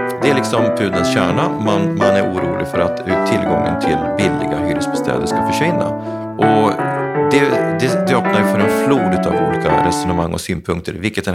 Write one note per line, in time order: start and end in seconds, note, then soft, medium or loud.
0.21 0.43 A2 medium
0.21 0.44 F#4 medium
0.21 0.44 C5 medium
0.57 0.79 B2 medium
0.57 1.97 E4 medium
0.57 0.79 D5 medium
0.93 1.15 C3 medium
0.93 1.98 E5 medium
1.29 1.51 D3 medium
1.65 1.88 E3 medium
2.01 2.24 B2 medium
2.01 3.06 F#4 medium
2.01 2.24 D5 medium
2.37 2.60 C#3 medium
2.37 2.60 C#5 medium
2.73 2.96 B2 medium
2.73 2.96 D5 medium
3.09 3.32 G2 medium
3.09 3.27 G4 medium
3.09 3.32 E5 medium
3.28 3.46 E4 medium
3.46 3.69 A2 medium
3.46 3.64 D4 medium
3.46 3.69 F#5 medium
3.65 3.83 C#4 medium
3.83 4.06 B2 medium
3.83 4.01 B3 medium
3.83 4.06 G5 medium
4.01 4.20 D4 medium
4.20 5.28 D3 medium
4.20 4.38 F#4 medium
4.20 5.28 F#5 medium
4.38 4.57 E4 medium
4.57 4.75 D4 soft
4.76 4.94 C#4 medium
4.94 5.12 B3 medium
5.13 5.31 A3 medium
5.31 6.38 A2 medium
5.31 5.54 C#4 medium
5.31 6.38 A5 medium
5.68 5.91 D4 medium
6.05 6.28 E4 medium
6.42 6.65 D3 medium
6.42 6.60 F#4 medium
6.42 7.48 F#5 medium
6.61 6.78 E4 medium
6.78 7.01 C#3 medium
6.78 6.96 F#4 medium
6.97 7.14 G4 medium
7.15 7.37 D3 medium
7.15 7.31 A4 medium
7.33 7.51 A4 medium
7.51 7.74 E3 medium
7.51 8.04 G4 medium
7.51 7.74 E5 medium
7.88 8.10 F#3 medium
7.88 8.11 D5 medium
8.07 8.24 F#4 medium
8.24 8.47 G3 medium
8.24 8.42 E4 medium
8.24 8.47 E5 medium
8.43 8.60 D4 medium
8.60 8.83 A3 loud
8.60 9.13 C#4 medium
8.60 8.83 E5 medium
8.97 9.19 F#3 medium
8.97 9.19 F#5 medium
9.14 9.32 E4 medium
9.32 9.55 E3 medium
9.32 9.50 A4 medium
9.32 9.55 G5 medium
9.50 9.68 G4 medium
9.69 10.23 D3 medium
9.69 10.23 F#4 medium
9.69 10.23 A5 medium